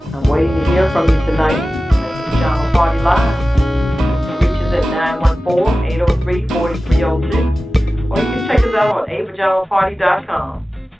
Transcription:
Already playing: fm electric piano C#4 D#4 F#4 G#4
0.06 tonewheel organ B2 F#3, muted clean electric guitar stroke
0.21 fingered electric bass C#2, fm electric piano B3 E4 D#5, kick, closed hi-hat
0.26 tenor saxophone C#4, fm electric piano G#4
0.48 tonewheel organ C#3
0.65 fingered electric bass C#2, tonewheel organ E3 B3 C#4, clean electric guitar G#3 C#4 E4 B4, closed hi-hat, tambourine, high woodblock
0.89 tonewheel organ C#3, closed hi-hat
1.08 fingered electric bass G#1, kick, cross-stick, closed hi-hat
1.32 tonewheel organ C#3
1.48 tonewheel organ E3 B3 C#4, clean electric guitar G#3 C#4 E4 B4, tenor saxophone F#4, closed hi-hat, tambourine
1.73 tonewheel organ B3 C#4, closed hi-hat
1.90 tenor saxophone E4, kick, closed hi-hat, high woodblock
2.14 tonewheel organ C#3, closed hi-hat
2.31 fingered electric bass A#1, tonewheel organ E3 B3 C#4, clean electric guitar G#3 C#4 E4 B4, closed hi-hat, tambourine
2.55 tonewheel organ C#3, closed hi-hat
2.74 fingered electric bass G#1, tenor saxophone C#4, kick, cross-stick, closed hi-hat, high woodblock
2.97 tonewheel organ C#3, closed hi-hat
3.15 fingered electric bass A#1, tonewheel organ E3 B3 C#4, clean electric guitar G#3 C#4 E4 B4, open hi-hat, tambourine
3.39 tonewheel organ C#3, muted clean electric guitar stroke, cross-stick
3.55 fingered electric bass B1, fm electric piano C#4 D#4 F#4, tenor saxophone C#4, kick, closed hi-hat
3.61 fm electric piano G#4
3.81 tonewheel organ B2 F#3
3.98 fingered electric bass B1, clean electric guitar G#3 D#4 F#4 B4, tonewheel organ G#3 B3 D#4, tenor saxophone D#4, closed hi-hat, tambourine, high woodblock
4.23 tonewheel organ B2 F#3, closed hi-hat
4.41 fingered electric bass F#1, kick, cross-stick, closed hi-hat
4.66 tonewheel organ B2 F#3
4.82 clean electric guitar G#3 D#4 F#4 B4, tonewheel organ G#3 B3 D#4, closed hi-hat, tambourine
5.06 tonewheel organ B3 D#4, closed hi-hat
5.24 kick, closed hi-hat, high woodblock
5.48 tonewheel organ B2 F#3, cross-stick, closed hi-hat
5.65 fingered electric bass A#1, clean electric guitar G#3 D#4 F#4 B4, tonewheel organ G#3 B3 D#4, closed hi-hat, tambourine
5.89 tonewheel organ B2 F#3, closed hi-hat
6.07 fingered electric bass B1, kick, cross-stick, closed hi-hat, high woodblock
6.30 tonewheel organ B2 F#3, closed hi-hat
6.49 tonewheel organ G#3 B3 D#4, clean electric guitar G#3 D#4 F#4 B4, open hi-hat, tambourine
6.72 tonewheel organ B2 F#3, muted clean electric guitar stroke, cross-stick
6.89 fingered electric bass C#2, fm electric piano B3 D#4, kick, closed hi-hat
6.93 fm electric piano E4 G#4
7.14 tonewheel organ C#3
7.32 fingered electric bass C#2, tonewheel organ E3 B3 C#4, clean electric guitar B3 E4 G#4 B4, closed hi-hat, tambourine, high woodblock
7.56 tonewheel organ C#3, closed hi-hat
7.75 fingered electric bass G#1, kick, cross-stick, closed hi-hat
7.96 tonewheel organ C#3
8.15 tonewheel organ E3 B3 C#4, clean electric guitar B3 E4 G#4 B4, tenor saxophone F#4, closed hi-hat, tambourine
8.39 tonewheel organ B3 C#4, closed hi-hat
8.58 tenor saxophone G#4, kick, closed hi-hat, high woodblock
8.81 tonewheel organ C#3, closed hi-hat

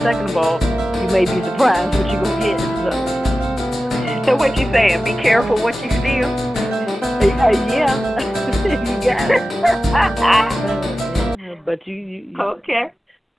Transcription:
Already playing: nylon-string guitar C3 A#3 E4 A4, trombone D4, cavaquinho E4 A#4 C5 E5
0.12 cavaquinho A#4 C5 E5, pandeiro, shaker, surdo
0.27 nylon-string guitar A#3 E4 A4, muted cavaquinho stroke, pandeiro, shaker
0.42 cavaquinho A#4 C5 E5, pandeiro, shaker
0.61 nylon-string guitar G2, trombone A#3, cavaquinho E4 A#4 C5 E5, pandeiro, shaker, surdo
0.78 cavaquinho A#4 C5 E5, pandeiro, shaker
0.93 nylon-string guitar A#3 E4 A4, cavaquinho E4 A#4 C5 E5, pandeiro
1.09 pandeiro, shaker, surdo
1.26 nylon-string guitar F3 A3 E4 G4, trombone A3, cavaquinho E4 A4 C5 F5, pandeiro, shaker, surdo
1.43 cavaquinho A4 C5 F5, pandeiro, shaker
1.59 trombone C4, pandeiro, shaker
1.74 trombone D4, cavaquinho A4 C5 F5, pandeiro, shaker, surdo
1.92 nylon-string guitar C3 A3 E4 G4, cavaquinho E4 A4 C5 F5, pandeiro, shaker, surdo
2.09 cavaquinho A4 C5 F5, pandeiro, shaker
2.25 trombone E4, pandeiro, shaker
2.41 nylon-string guitar A3 E4 G4, cavaquinho A4 C5 F5, pandeiro, shaker, surdo
2.58 nylon-string guitar F3, cavaquinho E4 A4 C5, pandeiro, shaker, surdo
2.62 cavaquinho F5
2.76 cavaquinho A4 C5 F5, pandeiro, shaker, surdo
2.91 nylon-string guitar A3 E4 G4, trombone C4, muted cavaquinho stroke, pandeiro, surdo
3.06 cavaquinho A4 C5 F5, pandeiro, shaker
3.23 nylon-string guitar C3, cavaquinho E4 A4 C5 F5, pandeiro, shaker, surdo
3.40 cavaquinho A4 C5 F5, pandeiro, shaker
3.57 nylon-string guitar A3 E4 G4, trombone B3, cavaquinho A4 F5, pandeiro, shaker
3.72 pandeiro, shaker, surdo
3.91 nylon-string guitar B2 F3 A3 D4, cavaquinho D4 A4 B4 F5, pandeiro, shaker, surdo
4.07 trombone A3, cavaquinho A4 B4 F5, pandeiro, shaker
4.24 muted cavaquinho stroke, pandeiro
4.39 cavaquinho A4 B4 F5, pandeiro, shaker, surdo
4.56 nylon-string guitar B2 F3 A3 D4, trombone G3, cavaquinho D4 A4 B4 F5, pandeiro, shaker, surdo
4.73 cavaquinho A4 B4 F5, pandeiro, shaker
4.89 trombone A3, pandeiro, shaker
5.03 nylon-string guitar G#3 D4 F4, cavaquinho A4 B4 F5, pandeiro, shaker, surdo
5.22 nylon-string guitar E3, trombone G#3, cavaquinho E4 G#4 B4 D5, pandeiro, shaker, surdo
5.39 cavaquinho G#4 B4 D5, pandeiro, shaker, surdo
5.55 nylon-string guitar G#3 D4 F4, muted cavaquinho stroke, pandeiro, shaker
5.70 cavaquinho G#4 B4 D5, pandeiro, shaker
5.81 trombone C4
5.88 nylon-string guitar B2, trombone B3, cavaquinho E4 G#4 B4 D5, pandeiro, shaker, surdo
6.05 nylon-string guitar G#3 D4 F4, cavaquinho G#4 B4 D5, pandeiro, shaker
6.20 nylon-string guitar G#3 D4 F4, cavaquinho E4 G#4 B4 D5, pandeiro
6.38 pandeiro, shaker, surdo
6.54 nylon-string guitar A3 C4 G4 B4, trombone A3, cavaquinho A4 C5 E5 G5, pandeiro, shaker, surdo
6.71 cavaquinho C5 E5 G5, pandeiro, shaker
6.86 trombone G3, muted cavaquinho stroke, pandeiro
7.02 trombone B3, cavaquinho C5 E5 G5, pandeiro, shaker, surdo
7.20 nylon-string guitar E3 G4 B4, cavaquinho A4 C5 E5 G5, pandeiro, shaker, surdo
7.37 cavaquinho E5 G5, pandeiro, shaker
7.53 pandeiro, shaker
7.68 nylon-string guitar C4 G4 B4, cavaquinho C5 E5 G5, pandeiro, shaker, surdo
7.86 trombone A3, nylon-string guitar A3, cavaquinho A4 C5 E5 G5, pandeiro, shaker, surdo
8.03 cavaquinho C5 E5 G5, pandeiro, shaker, surdo
8.19 trombone G3, nylon-string guitar C4 G4 B4, muted cavaquinho stroke, pandeiro, shaker, surdo
8.34 cavaquinho C5 E5 G5, pandeiro, shaker
8.51 nylon-string guitar E3, cavaquinho A4 C5 E5 G5, pandeiro, shaker, surdo
8.69 nylon-string guitar C4 G4 B4, cavaquinho C5 E5 G5, pandeiro, shaker
8.84 trombone G3, nylon-string guitar C4 G4 B4, cavaquinho A4 C5 E5 G5, pandeiro, shaker
9.01 pandeiro, shaker, surdo
9.18 nylon-string guitar G2 F3 A#3 D4, trombone F3, cavaquinho F4 A#4 D5 G5, pandeiro, shaker, surdo
9.35 cavaquinho A#4 D5 G5, pandeiro, shaker
9.50 trombone G3, muted cavaquinho stroke, pandeiro
9.65 trombone A#3, cavaquinho A#4 D5 G5, pandeiro, shaker, surdo
9.84 nylon-string guitar D3 F3 A#3 D4, cavaquinho F4 A#4 D5 G5, pandeiro, shaker, surdo
10.02 trombone A3, cavaquinho A#4 D5 G5, pandeiro, shaker
10.17 trombone A#3, pandeiro, shaker
10.32 nylon-string guitar E3 A#3 D4, cavaquinho A#4 D5 G5, pandeiro, shaker, surdo
10.50 nylon-string guitar C3, trombone D4, cavaquinho E4 A#4 C5 E5, pandeiro, shaker, surdo
10.67 cavaquinho A#4 C5 E5, pandeiro, shaker, surdo
10.82 nylon-string guitar E3 A#3 D4, muted cavaquinho stroke, pandeiro, surdo
10.98 cavaquinho A#4 C5 E5, pandeiro, shaker
11.15 nylon-string guitar G2, trombone A#3, cavaquinho E4 A#4 C5, pandeiro, shaker, surdo
11.20 cavaquinho E5

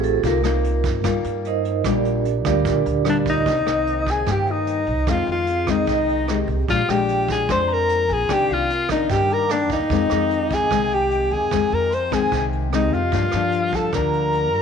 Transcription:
Already playing: upright bass A1, nylon-string guitar A2 A3 C4 F4, vibraphone F4 G4 G#4 A4
0.03 vibraphone A4, closed hi-hat
0.23 upright bass C2, nylon-string guitar C3 A#3 D#4 F4, vibraphone A#4, kick, closed hi-hat
0.44 nylon-string guitar A#3 D#4 F4, cross-stick, closed hi-hat
0.64 closed hi-hat
0.83 upright bass G2, kick, closed hi-hat
1.04 upright bass G2, nylon-string guitar G3 A#3 D#4 F4, kick, cross-stick, closed hi-hat
1.24 upright bass G2, closed hi-hat
1.45 vibraphone D#4 A#4 C5 D#5, closed hi-hat
1.65 closed hi-hat
1.84 upright bass A#1, nylon-string guitar A#2 G3 D4 F4, vibraphone D5, kick, cross-stick, closed hi-hat
1.89 vibraphone D4 G4 A#4
2.05 closed hi-hat
2.25 closed hi-hat
2.45 upright bass D2, nylon-string guitar G3 D4 F4, vibraphone D4 G4 A#4 D5, kick, cross-stick, closed hi-hat
2.65 upright bass D2, nylon-string guitar A#2, kick, closed hi-hat
2.86 upright bass D2, closed hi-hat
3.05 nylon-string guitar G3 D4 F4, cross-stick, closed hi-hat
3.09 alto saxophone D4, flute section D5
3.26 alto saxophone D#4, flute section D#5, kick, closed hi-hat
3.46 upright bass C2, nylon-string guitar C3 D#3 A#3 D4, vibraphone C5, kick, closed hi-hat
3.66 upright bass C2, nylon-string guitar D#3 A#3, cross-stick, closed hi-hat
3.87 closed hi-hat
4.07 flute section G#5, kick, closed hi-hat
4.11 alto saxophone G#4
4.27 upright bass G2, nylon-string guitar G2 D#3 A#3, flute section G5, kick, cross-stick, closed hi-hat
4.32 alto saxophone G4
4.46 flute section D#5, closed hi-hat
4.51 alto saxophone D#4
4.67 closed hi-hat
4.87 upright bass C2, closed hi-hat
5.07 nylon-string guitar F2 D#3 G#3 C4, upright bass F2, flute section F5, kick, cross-stick, closed hi-hat
5.12 alto saxophone F4
5.27 upright bass F2, flute section F5, closed hi-hat
5.32 alto saxophone F4
5.47 vibraphone G#4, closed hi-hat
5.67 nylon-string guitar D#3 G#3 C4, flute section D#5, kick, cross-stick, closed hi-hat
5.71 alto saxophone D#4
5.87 upright bass C2, nylon-string guitar C3, kick, closed hi-hat
6.08 closed hi-hat
6.28 nylon-string guitar D#3 G#3 C4, vibraphone G4, cross-stick, closed hi-hat
6.48 upright bass C2, closed hi-hat
6.68 upright bass A#1, nylon-string guitar A#2 F3 G#3 D4, alto saxophone F4, flute section F5, kick, closed hi-hat
6.88 upright bass A#1, nylon-string guitar F3 G#3 D4, alto saxophone G4, flute section G5, cross-stick, closed hi-hat
7.09 closed hi-hat
7.29 alto saxophone G#4, flute section G#5, kick, closed hi-hat
7.49 upright bass F2, nylon-string guitar F2 F3 G#3 D4, alto saxophone C5, flute section C6, kick, cross-stick, closed hi-hat
7.69 flute section A#5, closed hi-hat
7.74 alto saxophone A#4
7.89 closed hi-hat
8.09 upright bass A#1, alto saxophone G#4, flute section G#5, closed hi-hat
8.29 upright bass C2, nylon-string guitar C3 D#3 A#3 D4, flute section G5, kick, cross-stick, closed hi-hat
8.34 alto saxophone G4
8.50 upright bass C2, alto saxophone F4, flute section F5, closed hi-hat
8.69 vibraphone A#4, closed hi-hat
8.89 nylon-string guitar D#3 A#3 D4, alto saxophone D#4, flute section D#5, kick, cross-stick, closed hi-hat
9.09 upright bass G2, nylon-string guitar G2, alto saxophone G4, flute section G5, kick, closed hi-hat
9.30 alto saxophone A#4, flute section A#5, vibraphone D6, closed hi-hat
9.45 vibraphone F5
9.49 nylon-string guitar D#3 A#3 D4, alto saxophone D4, flute section D5, cross-stick, closed hi-hat
9.60 vibraphone G5
9.69 upright bass D#2, flute section D#5, kick, closed hi-hat
9.73 alto saxophone D#4
9.90 upright bass F2, nylon-string guitar F2 D#3 G#3 C4, vibraphone D#5, kick, closed hi-hat
10.10 upright bass F2, nylon-string guitar D#3 G#3 C4, cross-stick
10.30 closed hi-hat
10.50 flute section G#5, kick, closed hi-hat
10.55 alto saxophone G#4
10.71 upright bass C2, nylon-string guitar C3 D#3 G#3 C4, kick, cross-stick, closed hi-hat
10.91 alto saxophone G4, flute section G5, closed hi-hat
11.11 closed hi-hat
11.31 upright bass F2, alto saxophone G#4, flute section G#5, closed hi-hat
11.51 upright bass F2, nylon-string guitar F2 D#3 G#3 C4, kick, cross-stick, closed hi-hat
11.72 upright bass F2, alto saxophone A#4, flute section A#5, closed hi-hat
11.91 alto saxophone C5, flute section C6, closed hi-hat
12.11 nylon-string guitar D#3 G#3 C4, alto saxophone G#4, flute section G#5, kick, cross-stick, closed hi-hat
12.32 upright bass C2, nylon-string guitar C3, kick, closed hi-hat
12.53 closed hi-hat
12.73 nylon-string guitar D#3 G#3 C4, alto saxophone D#4, vibraphone G4, flute section D#5, cross-stick, closed hi-hat
12.93 upright bass F2, alto saxophone F4, flute section F5, closed hi-hat
13.12 upright bass G2, nylon-string guitar G2 F3 A#3 D4, kick, closed hi-hat
13.31 upright bass G2, nylon-string guitar F3 A#3, cross-stick, closed hi-hat
13.36 nylon-string guitar D4
13.52 closed hi-hat
13.72 vibraphone F4, alto saxophone A4, flute section A5, kick, closed hi-hat
13.93 upright bass D2, nylon-string guitar D3 F3 A#3 D4, alto saxophone A#4, flute section A#5, kick, cross-stick, closed hi-hat
14.13 closed hi-hat
14.33 closed hi-hat
14.53 upright bass G2, closed hi-hat

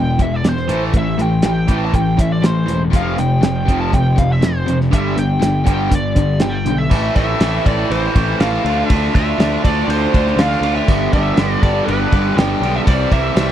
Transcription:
Already playing: picked electric bass E1, overdriven electric guitar E2 B2, lead electric guitar G5
0.18 overdriven electric guitar E2 B2, lead electric guitar E5, kick, closed hi-hat
0.36 lead electric guitar D5
0.43 picked electric bass E1, overdriven electric guitar E2 B2, snare, closed hi-hat
0.49 lead electric guitar C5
0.57 snare
0.68 picked electric bass A1, overdriven electric guitar A2 E3 A3, closed hi-hat
0.92 picked electric bass A1, overdriven electric guitar A2 E3, kick, closed hi-hat
0.97 lead electric guitar E5
1.17 picked electric bass A1, overdriven electric guitar A2 E3, closed hi-hat
1.22 lead electric guitar G5
1.42 picked electric bass A1, overdriven electric guitar A2 E3, lead electric guitar G5, snare, closed hi-hat
1.67 picked electric bass A1, overdriven electric guitar A2 E3 A3, kick, closed hi-hat
1.85 lead electric guitar A5
1.93 picked electric bass A1, overdriven electric guitar A2 E3, lead electric guitar G5, kick, closed hi-hat
2.17 picked electric bass A1, overdriven electric guitar A2 E3, lead electric guitar E5, kick, closed hi-hat
2.32 lead electric guitar D5
2.42 picked electric bass A1, overdriven electric guitar A2 E3, lead electric guitar C5, snare, closed hi-hat
2.67 picked electric bass E1, overdriven electric guitar A2 E3, closed hi-hat
2.92 picked electric bass F1, overdriven electric guitar F2 C3 F3, lead electric guitar F5, kick, closed hi-hat
3.17 picked electric bass F1, overdriven electric guitar F2 C3, lead electric guitar G5, closed hi-hat
3.43 picked electric bass F1, overdriven electric guitar F2 C3, lead electric guitar G5, snare, closed hi-hat
3.68 picked electric bass F1, overdriven electric guitar F2 C3 F3, kick, closed hi-hat
3.81 lead electric guitar A5
3.93 picked electric bass F1, overdriven electric guitar F2 C3, lead electric guitar G5, kick, closed hi-hat
4.16 distorted electric guitar F2 C3, lead electric guitar F5, kick, closed hi-hat
4.20 overdriven electric guitar F2 C3
4.32 lead electric guitar E5
4.42 picked electric bass F1, overdriven electric guitar F2 C3, lead electric guitar C5, snare, closed hi-hat
4.68 overdriven electric guitar F2 C3, closed hi-hat
4.81 snare
4.91 picked electric bass G1, overdriven electric guitar G2 D3 G3, lead electric guitar E5, kick, closed hi-hat
5.16 picked electric bass G1, overdriven electric guitar G2 D3, lead electric guitar G5, closed hi-hat
5.42 picked electric bass G1, overdriven electric guitar G2 D3, snare, closed hi-hat
5.65 picked electric bass G1, overdriven electric guitar G2 D3 G3, lead electric guitar G5, kick, closed hi-hat
5.90 picked electric bass G1, overdriven electric guitar G2 D3, kick, closed hi-hat
5.95 lead electric guitar D5
6.15 picked electric bass G1, overdriven electric guitar G2 D3, kick, closed hi-hat
6.40 picked electric bass G1, overdriven electric guitar G2 D3, lead electric guitar G5, snare, closed hi-hat
6.65 picked electric bass B1, overdriven electric guitar G2 D3, closed hi-hat
6.78 lead electric guitar E5
6.90 picked electric bass A1, overdriven electric guitar A2 E3 A3 C4 E4, kick, crash
7.14 picked electric bass A1, overdriven electric guitar A2 E3 A3 C4 E4, lead electric guitar E5, kick, ride
7.18 distorted electric guitar E3 A3
7.40 picked electric bass A1, overdriven electric guitar A2 E3 A3 C4 E4, snare, ride
7.65 picked electric bass A1, overdriven electric guitar A2 E3 A3 C4 E4, lead electric guitar D5, kick, ride
7.90 picked electric bass A1, overdriven electric guitar A2 E3 A3 C4 E4, lead electric guitar C5, ride
8.14 picked electric bass A1, overdriven electric guitar A2 E3 A3 C4 E4, kick, ride
8.40 picked electric bass A1, overdriven electric guitar A2 E3 A3 C4 E4, lead electric guitar F5, snare, ride
8.65 picked electric bass D2, overdriven electric guitar D3 A3 D4 F4, ride
8.78 lead electric guitar E5
8.89 picked electric bass D2, overdriven electric guitar D3 A3 D4 F4, kick, ride
9.13 picked electric bass D2, overdriven electric guitar D3 A3 D4 F4, lead electric guitar E5, kick, ride
9.38 picked electric bass D2, overdriven electric guitar D3 A3 D4 F4, snare, ride
9.64 picked electric bass D2, overdriven electric guitar D3 A3 D4 F4, lead electric guitar D5, kick, ride
9.86 picked electric bass D2, overdriven electric guitar D3 A3 D4 F4, lead electric guitar C5, ride
10.13 picked electric bass D2, overdriven electric guitar D3 A3 D4 F4, kick, ride
10.27 snare
10.36 picked electric bass D2, overdriven electric guitar D3 A3 D4 F4, lead electric guitar F5, snare, ride
10.51 snare
10.61 picked electric bass D2, overdriven electric guitar D3 A3 D4 F4, ride
10.76 lead electric guitar E5
10.88 picked electric bass G1, overdriven electric guitar G2 D3 G3 B3 D4 G4, kick, crash
11.12 picked electric bass G1, overdriven electric guitar G2 D3 G3 B3 D4 G4, lead electric guitar E5, kick, ride
11.37 picked electric bass G1, overdriven electric guitar G2 D3 G3 B3 D4 G4, snare, ride
11.62 picked electric bass G1, overdriven electric guitar G2 D3 G3 B3 D4 G4, lead electric guitar D5, kick, ride
11.85 picked electric bass G1, overdriven electric guitar G2 D3 G3, lead electric guitar B4, ride
11.90 overdriven electric guitar B3 D4 G4
12.12 picked electric bass G1, overdriven electric guitar G2 D3 G3 B3 D4 G4, kick, ride
12.36 picked electric bass G1, overdriven electric guitar G2 D3 G3 B3 D4 G4, lead electric guitar G5, snare, ride
12.61 picked electric bass B1, overdriven electric guitar G2 D3 G3 B3 D4 G4, ride
12.76 lead electric guitar E5
12.87 picked electric bass C2, overdriven electric guitar C3 E3 G3 C4 E4, lead electric guitar D5, kick, ride
13.10 picked electric bass C2, overdriven electric guitar C3 E3 G3 C4 E4, lead electric guitar E5, kick, ride
13.35 picked electric bass C2, overdriven electric guitar C3 E3 G3 C4 E4, snare, ride

